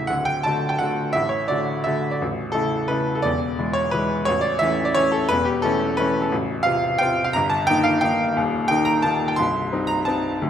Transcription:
Already playing: A0 A1 C#3 A3 E4 E5 G5
0.07 D1 D2 F#5
0.25 G5
0.43 D3 A3 F#4 A5
0.69 G5
0.79 D3 A3 F#4 F#5
1.13 A1 A2 E5
1.29 C#5
1.48 D3 A3 F#4 D5
1.84 D3 A3 F#4 E5
2.11 D5
2.21 A0 A1
2.52 C#3 A3 E4 A4
2.88 C#3 A3 E4 B4
3.15 A4
3.22 E1 E2 D5
3.59 E3 G#3 E4
3.73 C#5
3.91 E3 G#3 E4 B4
4.25 A0 A1 C#5
4.41 D5
4.59 E3 A3 C#4 E5
4.85 D5
4.95 E3 A3 C#4 C#5
5.12 A4
5.29 E1 E2 B4
5.45 G4
5.62 E3 A3 C#4 A4
5.97 E3 A3 C#4 B4
6.22 A4
6.31 A0 A1
6.63 C3 C4 F4 F5
6.98 C3 C4 F4 G5
7.24 F5
7.33 G1 G2 A#5
7.50 A5
7.67 D#3 A#3 D#4 G5
7.84 F5
8.01 D#3 A#3 D#4 G5
8.37 D#1 D#2
8.68 D#3 A#3 D#4 G5
8.85 A#5
9.02 D#3 A#3 D#4 A5
9.28 G5
9.36 C1 C2 C6
9.72 G3 C4 D#4
9.87 A#5
10.05 G3 C4 D#4 A5
10.42 D1 D2

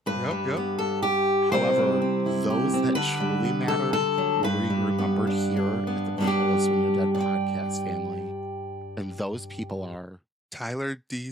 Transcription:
0.06 G2 B4
0.31 G3
0.57 B3
0.78 A4
1.02 G4
1.52 C3 G3 C4 E4 C5
1.78 G3
2.02 C4
2.26 E4
2.50 G4
2.74 C4
2.95 D3 B4
3.20 G3
3.45 B3
3.68 A4
3.93 D3 A4
4.18 F#3
4.43 G2 B4
4.70 G3
4.98 B3
5.27 D4
5.57 D4
5.87 B3
6.18 G2 G3
6.22 B3 D4
6.27 G4
7.15 D5
7.21 G5

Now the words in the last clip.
Yep, yep. However, those that truly mattered will be remembered here at the Call Us When You're Dead podcast family. And those people are Tyler D.